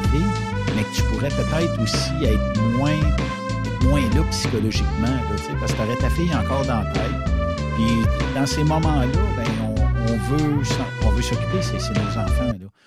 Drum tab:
HH |x-x-x-xxx-x-x-x-|x-xxx-xxx-x-x-o-|x-x-x-xxx-x-x-x-|x-x-x-xxx-x-x-x-|
SD |----o----o--o---|----o----o--o---|----o----o--o---|----o----o--o---|
BD |o-----o-------o-|---o----o-o---o-|------o-------o-|---o----o-o---o-|

HH |x-x-x-xxx-x-x-x-|
SD |----o----o--o---|
BD |------o-------o-|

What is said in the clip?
fille, mais que tu pourrais peut-être aussi être moins être moins là psychologiquement, là, parce que tu aurais ta fille encore dans la tête. Puis dans ces moments-là, ben on, on veut on veut s'occuper, c'est nos enfants là.